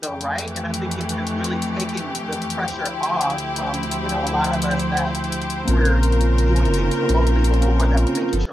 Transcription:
0.03 F2 E3 A3 G4, closed hi-hat
0.21 closed hi-hat
0.38 closed hi-hat
0.48 closed hi-hat
0.56 closed hi-hat
0.74 closed hi-hat
0.91 closed hi-hat
1.01 closed hi-hat
1.09 closed hi-hat
1.27 closed hi-hat
1.44 closed hi-hat
1.62 closed hi-hat
1.80 closed hi-hat
1.89 closed hi-hat
1.97 closed hi-hat
2.15 closed hi-hat
2.33 closed hi-hat
2.42 closed hi-hat
2.50 closed hi-hat
2.68 D2 F3 E4 C5, closed hi-hat
2.85 closed hi-hat
3.03 closed hi-hat
3.21 closed hi-hat
3.30 closed hi-hat
3.38 closed hi-hat
3.56 closed hi-hat
3.74 closed hi-hat
3.83 closed hi-hat
3.91 closed hi-hat
4.09 closed hi-hat
4.27 closed hi-hat
4.44 closed hi-hat
4.53 closed hi-hat
4.62 closed hi-hat
4.71 closed hi-hat
4.79 closed hi-hat
4.97 closed hi-hat
5.15 closed hi-hat
5.24 closed hi-hat
5.32 closed hi-hat
5.42 closed hi-hat
5.50 closed hi-hat
5.65 A#1 C#3 A#3 C4 C#4 A#4, closed hi-hat
5.69 F4 A#4
5.85 F4, closed hi-hat
6.03 A#4, closed hi-hat
6.12 closed hi-hat
6.18 A#3 C4 C#4, closed hi-hat
6.22 F4 A#4
6.38 A#4, closed hi-hat
6.56 F4, closed hi-hat
6.65 F1, closed hi-hat
6.74 closed hi-hat
6.91 F4, closed hi-hat
7.06 A#1 A#3 C4 C#4 A#4, closed hi-hat
7.11 F4 A#4
7.27 closed hi-hat
7.44 A#4, closed hi-hat
7.54 closed hi-hat
7.61 A#3 C4 C#4 F4 A#4, closed hi-hat
7.80 closed hi-hat
7.97 F4, closed hi-hat
8.07 closed hi-hat
8.15 A#4, closed hi-hat
8.33 G1 F3 B3 A4, closed hi-hat

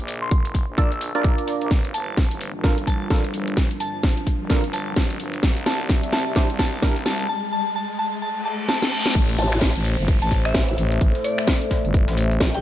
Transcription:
Already playing: A#3 A#4 D5 F5, riser
0.00 A#1
0.08 open hi-hat
0.22 C6
0.31 F1, kick, closed hi-hat
0.45 closed hi-hat
0.55 kick, open hi-hat
0.68 A#1
0.78 D4 F4 A#4 D5 E6, kick, closed hi-hat
0.92 closed hi-hat
1.01 open hi-hat
1.15 A#1 D4 F4 A#4 D5, closed hi-hat
1.24 kick, closed hi-hat
1.38 closed hi-hat
1.48 open hi-hat
1.61 A#1, closed hi-hat
1.71 G1 G3 D4 F4, kick, snare, closed hi-hat
1.85 closed hi-hat
1.94 G1 A5, open hi-hat
2.17 kick, snare, closed hi-hat
2.31 G1, closed hi-hat
2.41 open hi-hat
2.54 F1
2.64 D4 F4 A4 A#4, kick, snare, closed hi-hat
2.78 G1, closed hi-hat
2.87 A5, kick, open hi-hat
3.10 G1 D4 F4 A4 A#4, kick, snare, closed hi-hat
3.24 closed hi-hat
3.34 G1, open hi-hat
3.48 closed hi-hat
3.57 G1, kick, snare, closed hi-hat
3.71 closed hi-hat
3.80 A5, open hi-hat
4.03 kick, snare, closed hi-hat
4.17 closed hi-hat
4.27 kick, open hi-hat
4.41 F1
4.50 D4 F4 A4 A#4, kick, snare, closed hi-hat
4.64 G1, closed hi-hat
4.73 A5, open hi-hat
4.96 A1, kick, snare, closed hi-hat
5.10 closed hi-hat
5.20 G1, open hi-hat
5.34 closed hi-hat
5.43 C2 C4 G4 D5 E5, kick, snare, closed hi-hat
5.57 closed hi-hat
5.66 C2 A5, snare, open hi-hat
5.89 kick, snare, closed hi-hat
6.03 C2, closed hi-hat
6.13 A5, snare, open hi-hat
6.27 A#1
6.36 D4 E4 G4 C5, kick, snare, closed hi-hat
6.50 C2, closed hi-hat
6.59 A5, kick, snare, open hi-hat
6.82 C2 D4 E4 G4 A#4, kick, snare, closed hi-hat
6.96 closed hi-hat
7.06 C2 A5, snare, open hi-hat
7.20 closed hi-hat
7.29 A5
7.52 A5
7.76 A5
7.99 A5
8.22 A5, reverse cymbal
8.45 A5
8.69 A5, snare
8.82 snare
8.92 A5
9.06 snare
9.15 A1 A3 A4 C5 E5, kick, closed hi-hat, tambourine, downlifter
9.29 snare, closed hi-hat
9.38 A1 A5, open hi-hat, tambourine
9.52 finger snap, closed hi-hat
9.61 kick, snare, closed hi-hat, tambourine
9.75 A1, closed hi-hat
9.85 open hi-hat, tambourine
9.99 G1, closed hi-hat
10.08 kick, closed hi-hat, tambourine
10.22 A1 A5, closed hi-hat
10.31 kick, open hi-hat, tambourine
10.45 E5, finger snap, closed hi-hat
10.54 A1, kick, snare, closed hi-hat, tambourine
10.68 closed hi-hat
10.78 A1, open hi-hat, tambourine
10.92 closed hi-hat
11.01 A1, kick, closed hi-hat, tambourine
11.15 snare, closed hi-hat
11.24 D5, open hi-hat, tambourine
11.38 finger snap, snare, closed hi-hat
11.47 kick, snare, closed hi-hat, tambourine
11.61 closed hi-hat
11.71 kick, snare, open hi-hat, tambourine
11.85 G1, closed hi-hat
11.94 kick, closed hi-hat, tambourine
12.08 A1, snare, closed hi-hat, tambourine
12.17 open hi-hat
12.31 closed hi-hat, tambourine
12.40 A#1, kick, snare, closed hi-hat, tambourine
12.54 G5, closed hi-hat

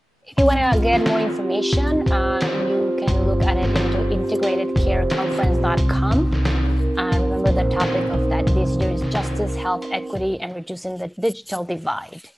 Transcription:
0.37 C4, kick, closed hi-hat
0.71 F4, kick, closed hi-hat
0.93 snare
1.06 C4, snare, closed hi-hat
1.40 G4
1.73 C4, kick, closed hi-hat
2.06 C5, kick, closed hi-hat
2.41 C4, snare, closed hi-hat
2.73 F4
3.08 G1 C4, kick, closed hi-hat
3.41 F4, kick, closed hi-hat
3.62 G1, snare
3.75 C4, snare, closed hi-hat
4.09 G4
4.43 C4, closed hi-hat
4.75 F1 C5, kick, closed hi-hat
5.10 C4, snare, closed hi-hat
5.32 snare
5.43 B1 F4, kick
5.77 C2 C4, kick, closed hi-hat
6.10 D#4, kick, closed hi-hat
6.31 C2, snare
6.45 C4, snare, closed hi-hat
6.79 A#4
7.12 C4, kick, closed hi-hat
7.45 A#1 C5, kick, closed hi-hat
7.78 A#1 C4, snare, closed hi-hat
8.13 B1 D#4
8.47 C2 C4, kick, closed hi-hat
8.81 D#4, kick, closed hi-hat
9.01 C2, snare
9.14 C4, snare, closed hi-hat
9.49 A#4
9.81 C4, closed hi-hat
10.15 A#1 C5, kick, closed hi-hat
10.50 C4, snare, closed hi-hat
10.71 snare
10.82 B1 D#4, kick

